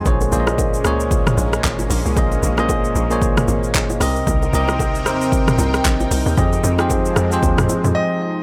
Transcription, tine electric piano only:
0.00 0.20 G#5 medium
0.05 0.27 A#2 medium
0.05 0.28 A#3 medium
0.05 0.28 G#4 medium
0.05 0.28 C5 medium
0.05 0.28 C#5 loud
0.31 0.76 A#2 loud
0.31 0.76 A#3 medium
0.31 0.76 G#4 medium
0.31 0.76 C5 medium
0.31 0.40 D5 medium
0.40 0.80 D#5 loud
0.84 1.70 A#2 loud
0.84 1.70 A#3 medium
0.84 1.70 G#4 medium
0.84 1.70 C5 medium
0.84 1.71 C#5 loud
2.16 2.49 A#2 medium
2.16 2.49 A#3 medium
2.16 2.49 G#4 medium
2.16 2.50 C5 medium
2.16 2.50 D#5 loud
2.57 2.98 A#2 medium
2.57 2.98 A#3 medium
2.57 2.99 G#4 medium
2.57 2.99 C5 medium
2.57 2.99 D#5 loud
3.10 3.94 A#2 medium
3.10 3.94 A#3 medium
3.10 3.94 G#4 medium
3.10 3.94 C5 medium
3.10 3.95 C#5 loud
4.00 4.44 C3 loud
4.00 4.44 C4 medium
4.00 4.45 G4 medium
4.00 4.45 A#4 medium
4.00 4.45 D#5 loud
4.53 4.97 C3 medium
4.53 4.97 C4 medium
4.53 4.97 G4 medium
4.53 4.98 A#4 medium
4.53 4.98 D#5 loud
5.05 5.91 C3 medium
5.05 5.91 C4 medium
5.05 5.91 G4 medium
5.05 5.91 A#4 medium
5.05 5.92 C5 loud
6.37 6.70 F3 medium
6.37 6.70 C4 medium
6.37 6.70 G4 medium
6.37 6.70 G#4 medium
6.37 6.71 D#5 medium
6.79 7.19 F3 medium
6.79 7.19 C4 medium
6.79 7.20 G4 medium
6.79 7.20 G#4 medium
6.79 7.20 C5 loud
7.31 8.15 F3 loud
7.31 8.15 C4 medium
7.31 8.15 G4 medium
7.31 8.16 G#4 medium
7.31 8.16 C5 loud

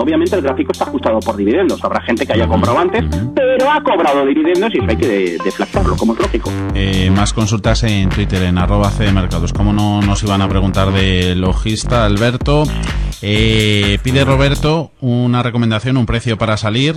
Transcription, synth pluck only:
0.50 0.70 G4 medium
0.87 1.35 D4 loud
2.41 2.49 A4 medium
2.54 2.61 A4 medium
2.78 2.85 G4 medium
2.89 2.97 G4 medium
3.12 3.58 D4 medium
3.60 3.80 D4 medium
4.45 4.51 D4 medium
4.55 4.64 D4 medium
4.79 4.87 G4 medium
4.92 4.99 G4 medium
5.40 5.74 C5 medium

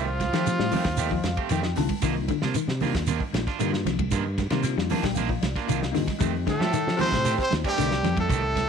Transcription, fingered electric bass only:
0.00 0.29 C2 loud
0.33 0.57 F3 loud
0.59 0.71 A2 medium
0.85 1.20 D#2 loud
1.24 1.36 F2 medium
1.51 1.74 F2 medium
1.76 1.89 C2 medium
1.89 muted fingered electric bass stroke soft
2.03 2.26 C2 loud
2.43 2.55 C3 medium
2.68 2.91 C3 loud
2.95 3.18 D#2 medium
3.33 3.45 A#1 loud
3.60 3.83 G2 medium
3.86 4.09 C2 loud
4.11 4.47 G2 loud
4.51 4.74 C3 loud
4.77 4.89 F2 medium
5.03 5.38 A#1 loud
5.42 5.54 C2 loud
5.69 5.92 C2 medium
5.95 6.07 G2 medium
6.08 muted fingered electric bass stroke soft
6.20 6.44 F2 loud
6.60 6.72 F3 medium
6.87 7.10 F3 medium
7.12 7.35 A2 medium
7.53 7.64 D#2 loud
7.78 8.01 C2 medium
8.03 8.26 F2 loud
8.29 8.64 C2 loud

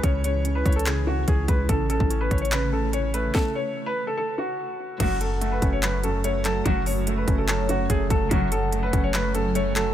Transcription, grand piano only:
0.00 0.03 C#3 medium
0.00 0.23 C#3 loud
0.00 0.86 G#3 medium
0.00 0.45 C#4 medium
0.00 0.66 C#5 medium
0.24 0.85 C#3 medium
0.45 1.26 C#4 medium
0.66 1.69 C#5 loud
0.86 1.05 C#3 medium
1.07 1.68 C#3 medium
1.28 1.69 C#4 medium
1.48 1.69 G#3 medium
1.69 1.88 C#3 medium
1.90 2.50 C#3 medium
2.10 2.92 C#4 medium
2.31 3.35 C#5 medium
2.52 2.71 C#3 medium
2.73 3.76 C#3 medium
2.93 3.97 C#4 medium
3.14 4.17 A3 medium
5.00 5.19 F#2 loud
5.21 5.81 F#2 medium
5.41 6.23 A3 loud
5.62 6.66 C#4 medium
5.83 6.02 F#2 medium
6.04 6.64 F#2 medium
6.24 7.05 A3 medium
6.45 7.48 F#3 medium
6.66 6.85 F#2 loud
6.86 7.47 F#2 medium
7.07 7.88 A3 medium
7.28 8.31 C#4 medium
7.48 7.68 F#2 medium
7.69 8.30 F#2 medium
7.90 8.71 A3 medium
8.10 9.14 F#3 medium
8.31 8.50 F#2 loud
8.52 9.12 F#2 medium
8.72 9.54 A3 medium
8.93 9.94 C#4 medium
9.14 9.33 F#2 medium
9.35 9.94 F#2 medium
9.55 9.94 A3 medium
9.76 9.94 F#3 medium

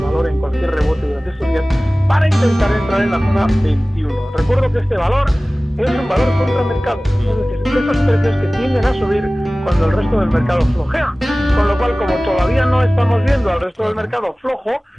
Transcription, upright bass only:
0.00 0.62 C2 loud
0.81 1.29 C2 loud
1.42 1.65 C2 medium
1.71 2.42 G2 medium
2.59 3.07 C2 medium
3.20 3.31 G2 medium
3.49 4.20 G1 medium
4.38 4.86 G1 medium
4.98 5.21 G1 medium
5.27 5.98 D2 loud
6.17 6.64 G1 medium
6.76 6.88 D2 medium
7.05 7.76 G1 loud
7.93 8.41 G1 loud
8.54 8.78 G1 medium
8.83 9.54 D2 loud
9.72 10.19 G1 medium
10.31 10.43 D2 medium
10.61 11.32 C2 medium
11.49 11.97 C2 medium
12.09 12.33 C2 medium
12.39 13.10 G2 loud
13.28 13.63 C2 medium

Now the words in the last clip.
valor en cualquier rebote durante estos días para intentar entrar en la zona 21. Recuerdo que este valor es un valor contra mercado, es decir, de esos precios que tienden a subir cuando el resto del mercado flojea. Con lo cual, como todavía no estamos viendo al resto del mercado flojo,